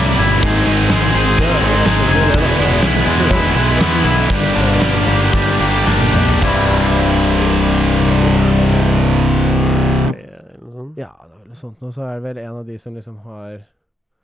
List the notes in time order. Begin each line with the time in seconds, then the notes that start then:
Already playing: C2 G2 C3 G3 E4
0.19 G1 E4
0.41 G#1 G#2 D#3 G#3 C4 D#4 G#4, kick, open hi-hat
0.66 G#1 D#3 G#3 C4 D#4 G#4
0.89 G#1 G#3 C4 D#4, snare, open hi-hat
0.94 G#4
1.14 G#1 G#3 C4 D#4 G#4
1.38 G#1 G#2 D#3 G#3 C4 D#4 G#4, kick, open hi-hat
1.61 G#1 D#4 G#4
1.66 G#3 C4
1.85 G#1 G#3 C4 D#4, snare, open hi-hat
1.89 G#4
2.09 F1 G#4
2.34 E1 E2 B2 E3 G#3 B3, kick, open hi-hat
2.38 E4
2.58 E1 B2 B3 E4
2.62 E3 G#3
2.82 B1 E3 G#3 B3, snare, open hi-hat
2.86 E4
3.06 E2 E3 G#3 B3 E4
3.30 E1 E2 B2 E3 G#3 B3 E4, kick, open hi-hat
3.55 B1 E3 G#3 B3 E4
3.78 E2 E3 G#3 B3 E4, snare, open hi-hat
4.04 B1 E4
4.29 G1 G2 D3 G3 A#3 D4 G4, kick, open hi-hat
4.53 G1 D3 G3 A#3 D4 G4
4.80 G1 G3 A#3 D4 G4, snare, open hi-hat
5.06 G1 G3 A#3 D4 G4
5.32 G1 G2 D3 G3 A#3 D4 G4, kick, open hi-hat
5.58 G1 G3 A#3 D4 G4
5.85 G1 G3 A#3 D4 G4, snare
6.00 high tom
6.13 A#1 G4, mid tom
6.28 floor tom
6.39 C1 C2 G2, kick, crash
6.43 C3 G3 E4